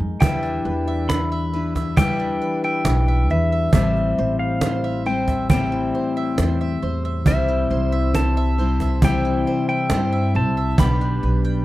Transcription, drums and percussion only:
0.22 cajon bass medium
0.44 cajon slap soft
1.10 cajon slap medium
1.76 cajon bass medium
1.76 cajon slap soft
1.97 cajon bass medium
2.41 cajon slap soft
2.85 cajon slap medium
3.73 cajon bass medium
3.96 cajon slap soft
4.61 cajon slap medium
5.06 cajon slap soft
5.28 cajon bass medium
5.28 cajon slap soft
5.50 cajon bass medium
5.94 cajon slap soft
6.38 cajon slap medium
7.26 cajon bass medium
7.49 cajon slap soft
8.14 cajon slap medium
8.59 cajon slap soft
8.80 cajon bass medium
8.80 cajon slap soft
9.02 cajon bass medium
9.46 cajon slap soft
9.90 cajon slap medium
10.78 cajon bass medium
11.01 cajon slap soft

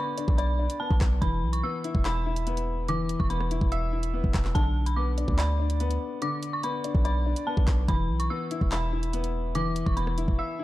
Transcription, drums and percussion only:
0.18 closed hi-hat medium
0.28 kick medium
0.38 closed hi-hat medium
0.70 closed hi-hat medium
0.91 kick loud
1.01 kick loud
1.01 cross-stick loud
1.01 clap loud
1.01 closed hi-hat medium
1.22 kick loud
1.22 closed hi-hat medium
1.53 closed hi-hat medium
1.84 closed hi-hat medium
1.95 kick medium
2.05 clap loud
2.05 closed hi-hat medium
2.36 closed hi-hat medium
2.47 closed hi-hat medium
2.57 closed hi-hat medium
2.88 closed hi-hat medium
3.09 closed hi-hat medium
3.20 kick medium
3.30 closed hi-hat medium
3.41 cross-stick medium
3.51 closed hi-hat medium
3.61 kick loud
3.72 closed hi-hat medium
4.03 closed hi-hat medium
4.24 kick medium
4.34 kick loud
4.34 cross-stick loud
4.34 clap loud
4.34 closed hi-hat medium
4.45 clap medium
4.55 kick loud
4.55 closed hi-hat medium
4.86 closed hi-hat medium
5.18 closed hi-hat medium
5.28 kick loud
5.39 clap loud
5.39 closed hi-hat medium
5.70 closed hi-hat medium
5.80 closed hi-hat medium
5.91 closed hi-hat medium
6.22 closed hi-hat medium
6.43 closed hi-hat medium
6.63 closed hi-hat medium
6.84 closed hi-hat medium
6.95 kick loud
7.05 closed hi-hat medium
7.36 closed hi-hat medium
7.57 kick medium
7.68 kick loud
7.68 cross-stick medium
7.68 clap loud
7.68 closed hi-hat medium
7.88 kick loud
7.88 closed hi-hat medium
8.20 closed hi-hat medium
8.51 closed hi-hat medium
8.61 kick loud
8.72 clap loud
8.72 closed hi-hat medium
9.03 closed hi-hat medium
9.13 closed hi-hat medium
9.24 closed hi-hat medium
9.55 closed hi-hat medium
9.76 closed hi-hat medium
9.87 kick medium
9.97 closed hi-hat medium
10.07 cross-stick medium
10.18 closed hi-hat medium
10.28 kick loud

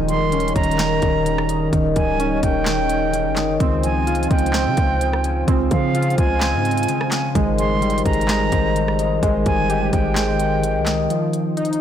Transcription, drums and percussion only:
0.09 closed hi-hat medium
0.32 closed hi-hat medium
0.40 closed hi-hat medium
0.48 closed hi-hat medium
0.56 kick loud
0.56 closed hi-hat medium
0.63 closed hi-hat medium
0.71 closed hi-hat medium
0.78 snare loud
0.78 clap loud
0.78 closed hi-hat medium
1.02 kick loud
1.02 closed hi-hat medium
1.26 closed hi-hat medium
1.38 cross-stick loud
1.49 closed hi-hat medium
1.73 kick loud
1.73 closed hi-hat medium
1.96 kick loud
1.96 closed hi-hat medium
2.20 closed hi-hat medium
2.43 kick loud
2.43 closed hi-hat medium
2.66 snare loud
2.66 clap loud
2.66 closed hi-hat medium
2.89 closed hi-hat medium
3.14 closed hi-hat medium
3.36 snare medium
3.36 clap medium
3.36 closed hi-hat medium
3.60 kick loud
3.60 closed hi-hat medium
3.83 closed hi-hat medium
4.07 closed hi-hat medium
4.15 closed hi-hat medium
4.23 closed hi-hat medium
4.31 kick loud
4.31 closed hi-hat medium
4.38 closed hi-hat medium
4.46 closed hi-hat medium
4.53 snare loud
4.53 clap loud
4.53 closed hi-hat medium
4.77 kick loud
4.77 closed hi-hat medium
5.01 closed hi-hat medium
5.13 cross-stick medium
5.24 closed hi-hat medium
5.48 kick loud
5.48 closed hi-hat medium
5.71 kick loud
5.71 closed hi-hat medium
5.95 closed hi-hat medium
6.03 closed hi-hat medium
6.10 closed hi-hat soft
6.18 kick loud
6.18 closed hi-hat medium
6.41 snare loud
6.41 clap loud
6.41 closed hi-hat medium
6.65 closed hi-hat soft
6.71 closed hi-hat medium
6.77 closed hi-hat medium
6.83 closed hi-hat medium
6.88 closed hi-hat medium
7.01 cross-stick medium
7.11 snare loud
7.11 clap medium
7.11 closed hi-hat medium
7.35 kick loud
7.35 closed hi-hat medium
7.58 closed hi-hat medium
7.82 closed hi-hat medium
7.90 closed hi-hat medium
7.98 closed hi-hat medium
8.06 kick loud
8.06 closed hi-hat medium
8.13 closed hi-hat medium
8.21 closed hi-hat medium
8.28 snare loud
8.28 clap loud
8.28 closed hi-hat medium
8.52 kick loud
8.52 closed hi-hat medium
8.76 closed hi-hat medium
8.88 cross-stick medium
8.99 closed hi-hat medium
9.23 kick loud
9.23 closed hi-hat medium
9.46 kick loud
9.46 closed hi-hat medium
9.70 closed hi-hat medium
9.93 kick loud
9.93 closed hi-hat medium
10.16 snare loud
10.16 clap loud
10.16 closed hi-hat medium
10.39 closed hi-hat medium
10.63 closed hi-hat medium
10.86 snare medium
10.86 clap medium
10.86 closed hi-hat medium
11.10 closed hi-hat medium
11.33 closed hi-hat medium
11.57 closed hi-hat medium
11.65 closed hi-hat medium
11.73 closed hi-hat medium

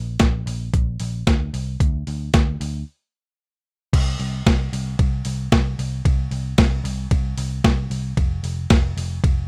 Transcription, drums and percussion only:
0.19 kick loud
0.19 snare loud
0.19 closed hi-hat medium
0.47 open hi-hat medium
0.74 kick loud
0.74 closed hi-hat medium
1.00 open hi-hat medium
1.27 kick medium
1.27 snare loud
1.27 closed hi-hat medium
1.54 open hi-hat medium
1.80 kick medium
1.80 closed hi-hat medium
2.07 open hi-hat medium
2.34 kick loud
2.34 snare loud
2.34 closed hi-hat medium
2.61 open hi-hat medium
3.93 kick loud
3.93 crash medium
3.93 ride medium
4.20 open hi-hat medium
4.46 kick loud
4.46 snare loud
4.46 ride medium
4.73 open hi-hat medium
4.99 kick loud
4.99 ride medium
5.25 open hi-hat medium
5.52 kick loud
5.52 snare loud
5.52 ride medium
5.79 open hi-hat medium
6.05 kick loud
6.05 ride medium
6.31 open hi-hat medium
6.58 kick loud
6.58 snare loud
6.58 ride medium
6.85 open hi-hat medium
7.11 kick loud
7.11 ride medium
7.38 open hi-hat medium
7.64 kick loud
7.64 snare loud
7.64 ride medium
7.91 open hi-hat medium
8.17 kick medium
8.17 ride medium
8.44 open hi-hat medium
8.70 kick loud
8.70 snare loud
8.70 ride medium
8.98 open hi-hat medium
9.24 kick loud
9.24 ride medium

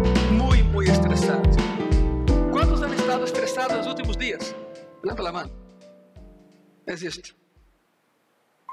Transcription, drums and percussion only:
0.04 snare soft
0.15 snare loud
0.15 closed hi-hat medium
0.51 kick loud
0.51 closed hi-hat medium
0.86 closed hi-hat medium
1.22 closed hi-hat medium
1.44 kick medium
1.59 snare loud
1.59 closed hi-hat medium
1.92 kick medium
1.92 closed hi-hat medium
2.28 kick medium
2.28 closed hi-hat medium
2.62 kick medium
2.62 closed hi-hat medium
2.87 snare soft
2.99 snare loud
2.99 closed hi-hat medium
3.35 closed hi-hat medium
3.69 closed hi-hat medium
4.04 kick medium
4.04 closed hi-hat medium
4.41 snare loud
4.41 closed hi-hat medium
4.75 closed hi-hat medium
5.10 kick medium
5.10 closed hi-hat medium
5.45 kick medium
5.45 closed hi-hat medium
5.69 closed hi-hat soft
5.81 closed hi-hat medium
6.16 kick loud
6.16 closed hi-hat medium
6.39 closed hi-hat soft
6.52 closed hi-hat medium
6.87 closed hi-hat medium
7.09 kick medium
7.24 closed hi-hat medium
7.56 kick medium
7.56 closed hi-hat medium

